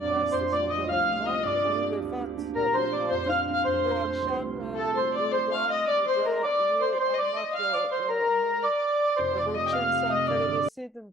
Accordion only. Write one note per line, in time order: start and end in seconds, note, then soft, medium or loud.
0.00 0.35 D5 medium
0.32 0.53 C5 medium
0.53 0.71 D5 medium
0.70 0.88 D#5 medium
0.89 1.27 F5 loud
1.27 1.45 D#5 medium
1.46 1.84 D5 medium
2.56 2.76 A#4 medium
2.74 2.93 C5 loud
2.92 3.11 D5 medium
3.09 3.28 C5 medium
3.29 3.40 F5 loud
3.42 3.52 F5 medium
3.54 3.66 F5 loud
3.65 4.36 C5 medium
4.79 4.98 A4 medium
4.97 5.15 C5 medium
5.16 5.24 D5 medium
5.33 5.53 C5 loud
5.53 5.71 F5 medium
5.70 5.88 D#5 loud
5.88 6.06 D5 loud
6.09 6.26 C5 medium
6.26 6.42 A#4 medium
6.43 6.81 D5 loud
6.82 6.97 C5 medium
7.00 7.19 C5 loud
7.19 7.36 D5 medium
7.37 7.54 D#5 medium
7.55 7.74 F5 loud
7.74 7.89 D5 loud
7.92 8.09 C5 medium
8.09 8.65 A#4 medium
8.64 9.20 D5 loud
9.17 9.38 C5 medium
9.38 9.46 D5 medium
9.56 9.74 D#5 medium
9.73 10.11 F5 loud
10.10 10.26 D#5 medium
10.28 10.67 D5 medium